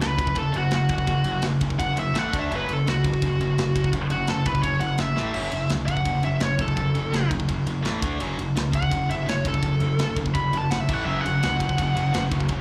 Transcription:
0.00 C#2 F#2 C#3 B4, snare, ride
0.17 F#2 C#3, kick, ride
0.27 kick
0.35 F#1 F#2 C#3 A4, kick, ride
0.52 F#1 F#2 C#3, ride
0.57 F#4
0.71 F#1 F#2 C#3 F#4, snare, ride
0.89 F#1 F#2 C#3, kick, ride
0.98 kick
1.06 F#1 F#2 C#3, kick, ride
1.24 F#1 F#2 C#3, ride
1.42 F#1 F#2 C#3, snare, ride
1.61 F#1 F#2 C#3, kick, ride
1.70 kick
1.78 F#1 F#2 C#3 F#5, kick, ride
1.96 F#1 F#2 C#3 E5, ride
2.14 A1 A2 E3 A3, snare, ride
2.18 F#5
2.31 D2 D3 A3 D4, kick, ride
2.39 E5
2.50 F#1 F#2 C#3 F#3, ride
2.56 B4
2.67 F#1 F#2 C#3, ride
2.73 A4
2.87 C#2 F#2 C#3 F#4, snare, ride
3.04 F#2 C#3, kick, ride
3.14 kick
3.22 F#1 F#2 C#3, kick, ride
3.40 F#1 F#2 C#3, ride
3.58 F#1 F#2 C#3, snare, ride
3.75 F#1 F#2 C#3, kick, ride
3.84 kick
3.93 F#1 F#2 C#3, kick, ride
4.10 F#1 F#2 C#3 F#4, ride
4.27 F#1 F#2 C#3 A4, snare, ride
4.45 F#1 F#2 C#3 B4, kick, ride
4.55 kick
4.62 F#1 F#2 C#3 C#5, kick, ride
4.80 F#1 F#2 C#3 F#5, ride
4.98 F#1 F#2 C#3 E5, snare, ride
5.16 A1 A2 E3 A3, snare
5.33 F#1 F#2 C#3 F#3, crash
5.52 F#1 F#2 C#3, ride
5.69 C#2 F#2 C#3, snare, ride
5.86 F#2 C#3 F#5, kick, ride
5.97 kick
6.05 F#1 F#2 C#3, kick, ride
6.23 F#1 F#2 C#3 E5, ride
6.40 F#1 F#2 C#3 C#5, snare, ride
6.59 F#1 F#2 C#3 A4, kick, ride
6.68 kick
6.76 F#1 F#2 C#3, kick, ride
6.93 F#1 F#2 C#3, ride
7.12 F#1 F#2 C#3, snare, ride
7.31 F#1 F#2 C#3, kick, ride
7.40 kick
7.48 F#1 F#2 C#3, kick, ride
7.65 F#1 F#2 C#3, ride
7.83 A1 A2 E3 A3, snare, ride
8.01 D2 D3 A3 D4, kick, ride
8.18 F#1 F#2 C#3 F#3, ride
8.38 F#1 F#2 C#3, ride
8.56 C#2 F#2 C#3, snare, ride
8.72 F#2 C#3 F#5, kick, ride
8.82 kick
8.90 F#1 F#2 C#3, kick, ride
9.09 F#1 F#2 C#3 E5, ride
9.26 F#1 F#2 C#3 C#5, snare, ride
9.44 F#1 F#2 C#3 A4, kick, ride
9.54 kick
9.63 F#1 F#2 C#3, kick, ride
9.80 F#1 F#2 C#3, ride
9.99 F#1 F#2 C#3, snare, ride
10.16 F#1 F#2 C#3, kick, ride
10.26 kick
10.34 F#1 F#2 C#3 B5, kick, ride
10.52 F#1 F#2 C#3, ride
10.57 A5
10.70 G1 F#2 C#3 F#5, snare, ride
10.80 E5
10.89 A1 A2 E3 A3, kick, crash
10.93 F#5
11.05 F#1 F#2 C#3 F#3 E5
11.20 F#3 F#5
11.25 F#1 F#2 C#3, ride
11.43 C#2 F#2 C#3 F#3, snare, ride
11.59 F#2 C#3 F#3, kick, ride
11.69 kick
11.77 F#1 F#2 C#3 F#3, kick, ride
11.95 F#1 F#2 C#3 F#3, ride
12.13 F#1 F#2 C#3 F#3, snare, ride
12.31 F#1 F#2 C#3 F#3, kick, ride
12.40 kick
12.48 F#1 F#2 C#3 F#3, kick, ride

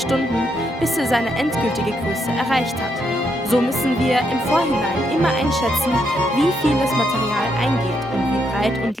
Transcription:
0.01 C4 G4
0.05 E1 E2 E4 G4 E5 G5
0.18 C4
0.30 E1 E2 E4 A#4 G5 A#5
0.43 C4
0.55 E1 E2 E4 G#4 F5 G#5
0.68 C4
0.79 E1 E2 E4 G4 E5 G5
0.92 C4
1.04 E1 E2 E4
1.17 C4
1.28 E1 E2 E4
1.41 C4
1.48 A#3 C4 G4
1.53 E1 E2 A#3 A#4 G5 A#5
1.65 C4 C5 G#5 C6
1.77 E1 E2 A#3 A#4 G5 A#5
1.90 C4 G#4 F5 G#5
2.01 E1 E2 A#3 G4 E5 G5
2.15 C4
2.26 E1 E2 A#3 A#4 G5 A#5
2.39 C4
2.50 E1 E2 A#3 G#4 F5 G#5
2.64 C4
2.75 E1 E2 A#3 G4 E5 G5
2.88 C4
2.95 G#3 C4 G#4
2.99 F1 F2 G#3 F4 C5 F5
3.12 C4
3.23 F1 F2 G#3 G#4 F5 G#5
3.36 C4
3.47 F1 F2 G#3 G4 D#5 G5
3.61 C4
3.72 F1 F2 G#3 F4 C5 F5
3.85 C4
3.97 F1 F2 G#3 G#4 F5 G#5
4.09 C4
4.21 F1 F2 G#3 A#4 G5 A#5
4.33 C4
4.41 G#3 C#4 F4
4.45 F1 F2 C#4 C5 G#5 C6
4.57 C#5 A#5 C#6
4.69 F1 F2 C#4 C5 G#5 C6
4.82 A#4 G5 A#5
4.94 F1 F2 C#4 G#4 F5 G#5
5.14 D#2 C4 D#4 G4
5.19 D#2 C5 G5 C6
5.42 D#2 D#4 C#5 A#5 C#6
5.67 D#2 D#4 D#5 C6 D#6
5.80 C5 G#5 C6
5.87 A#3 C#4 F4
5.91 C#2 C#3 F4 C#5 A#5 C#6
6.04 D#5 C6 D#6
6.16 C#2 C#3 F4 C#5 A#5 C#6
6.29 C5 G#5 C6
6.40 C#2 C#3 F4 A#4 G5 A#5
6.61 G#3 D#4 G#4
6.65 C2 C3 D#4 C5 G#5 C6
6.89 C2 C3 D#4 D#5 C6 D#6
7.14 C2 C3 D#4 F5 C#6 F6
7.27 D#5 C6 D#6
7.35 A#3 C#4 G4
7.39 A#1 A#2 C#4 A#4 G5 A#5
7.52 C5 G#5 C6
7.64 A#4 G5 A#5
7.76 G#4 F5 G#5
7.89 G4 D#5 G5
8.11 C2 C3 C4 E4 A#4 G5 A#5
8.52 A#3
8.64 G4 E5 G5
8.85 G#3 C4 F4

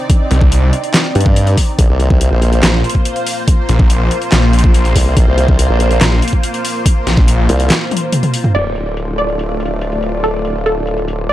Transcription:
Already playing: C4 D#4 D5
0.10 kick, closed hi-hat
0.31 C2, closed hi-hat
0.41 kick
0.52 closed hi-hat
0.73 closed hi-hat
0.84 closed hi-hat
0.94 snare, clap, closed hi-hat
1.15 G2, closed hi-hat
1.21 closed hi-hat
1.26 kick
1.36 closed hi-hat
1.47 closed hi-hat
1.57 kick, open hi-hat
1.79 A#1 A#3 F4 C5, kick, closed hi-hat
1.89 C2
2.00 closed hi-hat
2.10 C2, kick
2.21 closed hi-hat
2.31 A#1
2.42 closed hi-hat
2.53 closed hi-hat
2.63 A#1, snare, clap, closed hi-hat
2.84 closed hi-hat
2.90 closed hi-hat
2.95 kick
3.05 closed hi-hat
3.16 closed hi-hat
3.27 open hi-hat
3.48 kick, closed hi-hat
3.69 A#1, closed hi-hat
3.79 kick
3.90 closed hi-hat
4.11 closed hi-hat
4.22 closed hi-hat
4.32 A#1, snare, clap, closed hi-hat
4.53 closed hi-hat
4.59 closed hi-hat
4.64 kick
4.74 closed hi-hat
4.85 closed hi-hat
4.96 C2, kick, open hi-hat
5.17 A#1, kick, closed hi-hat
5.27 C2
5.38 closed hi-hat
5.48 C2, kick
5.59 closed hi-hat
5.69 A#1
5.80 closed hi-hat
5.91 closed hi-hat
6.01 A#1, snare, clap, closed hi-hat
6.22 closed hi-hat
6.28 closed hi-hat
6.33 kick
6.43 closed hi-hat
6.54 closed hi-hat
6.65 open hi-hat
6.86 kick, closed hi-hat
7.07 A#1, snare, closed hi-hat
7.17 kick
7.28 closed hi-hat
7.49 C2, closed hi-hat
7.60 closed hi-hat
7.70 snare, clap, closed hi-hat
7.91 closed hi-hat, high tom
7.97 closed hi-hat
8.12 closed hi-hat, mid tom
8.23 closed hi-hat, mid tom
8.34 open hi-hat
8.44 mid tom
8.55 D1 A3 F4 D5, closed hi-hat, crash
8.76 closed hi-hat
8.97 closed hi-hat
9.18 D5, closed hi-hat
9.29 closed hi-hat
9.39 closed hi-hat
9.60 closed hi-hat
9.66 closed hi-hat
9.81 closed hi-hat
9.92 closed hi-hat
10.03 closed hi-hat
10.24 A4, closed hi-hat
10.45 closed hi-hat
10.66 A4, closed hi-hat
10.87 closed hi-hat
10.98 closed hi-hat
11.08 closed hi-hat
11.29 closed hi-hat

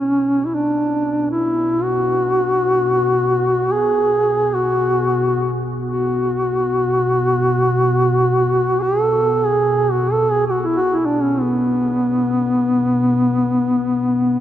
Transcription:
Already playing: B2 C#4
0.46 E4
0.55 D4
1.31 E4
1.83 F#4
3.72 G#4
4.54 F#4
5.90 F#4
8.82 A4
9.45 G#4
9.92 F#4
10.12 A4
10.31 G#4
10.47 F#4
10.61 E4 F#4
10.77 F#4
10.92 E4
11.06 D4
11.22 C#4
11.41 B3

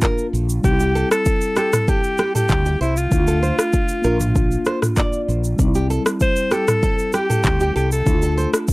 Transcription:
Already playing: A#3 D4 F4
0.01 A#4, kick, clap, shaker
0.18 shaker
0.33 A#1, shaker
0.49 shaker
0.62 C2 G3 C4 G4, kick, shaker
0.67 D#4
0.73 E4
0.80 G4, shaker
0.95 A4, shaker
1.11 A4, cross-stick, shaker
1.25 kick, shaker
1.41 shaker
1.56 G4 A4, cross-stick, shaker
1.73 cross-stick, mid tom, shaker
1.88 G4 A4, kick, shaker
2.04 shaker
2.18 G4, cross-stick, shaker
2.35 G4 A4, mid tom, shaker
2.49 D2, kick, clap, shaker
2.66 G4, shaker
2.81 C2 E4 C5, shaker
2.97 F4, shaker
3.10 D2 A3 D4 E4, kick, shaker
3.19 F4
3.27 A4, shaker
3.43 C5, shaker
3.59 cross-stick, shaker
3.73 kick, shaker
3.88 shaker
4.02 A#1 A#3 D4 A#4, shaker
4.07 F4
4.20 mid tom, shaker
4.36 kick, shaker
4.51 shaker
4.65 C5, cross-stick, shaker
4.82 cross-stick, mid tom, shaker
4.96 D5, kick, clap, shaker
5.13 shaker
5.28 A#1, shaker
5.44 shaker
5.57 C2 G3 C4, kick, shaker
5.62 D#4
5.68 E4
5.74 G4, shaker
5.90 A4, shaker
6.06 cross-stick, shaker
6.20 C5, kick, shaker
6.36 shaker
6.51 G4 A4, cross-stick, shaker
6.68 cross-stick, mid tom, shaker
6.83 A4, kick, shaker
6.99 shaker
7.13 G4, cross-stick, shaker
7.30 A4, mid tom, shaker
7.43 D2, kick, clap, shaker
7.60 G4, shaker
7.76 C2 G4 A4, shaker
7.92 A4, shaker
8.05 D2 A3 D4 E4, kick, shaker
8.14 F4
8.22 A4, shaker
8.38 C5, shaker
8.54 cross-stick, shaker
8.68 kick, shaker

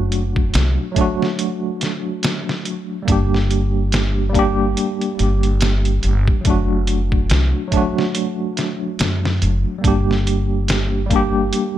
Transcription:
Already playing: F#1 F#3 A3 D4 F#4
0.12 closed hi-hat
0.36 kick
0.54 C2, snare, closed hi-hat
0.91 F#3 A3
0.96 D4, kick, closed hi-hat
1.01 F#4
1.22 snare
1.39 closed hi-hat
1.81 snare, closed hi-hat
2.23 snare, closed hi-hat
2.49 snare
2.65 closed hi-hat
3.02 G3 A#3
3.08 G1 D4, kick, closed hi-hat
3.12 G4
3.34 snare
3.51 closed hi-hat
3.92 snare, closed hi-hat
4.29 G3 A#3
4.35 D4, kick, closed hi-hat
4.39 G4
4.77 closed hi-hat
5.01 closed hi-hat
5.19 G1, closed hi-hat
5.43 closed hi-hat
5.61 snare, closed hi-hat
5.85 closed hi-hat
6.03 G1, closed hi-hat
6.28 kick
6.41 F#3 A3, closed hi-hat
6.45 F#1 D4, kick
6.50 F#4
6.87 closed hi-hat
7.12 kick
7.30 C2, snare, closed hi-hat
7.68 F#3 A3
7.72 D4, kick, closed hi-hat
7.77 F#4
7.98 snare
8.15 closed hi-hat
8.57 snare, closed hi-hat
8.99 F#2, snare, closed hi-hat
9.25 snare
9.42 F#1, closed hi-hat
9.78 G3 A#3
9.84 G1 D4 G4, kick, closed hi-hat
10.11 snare
10.27 closed hi-hat
10.68 snare, closed hi-hat
11.06 G3 A#3
11.11 D4, kick, closed hi-hat
11.16 G4
11.53 closed hi-hat

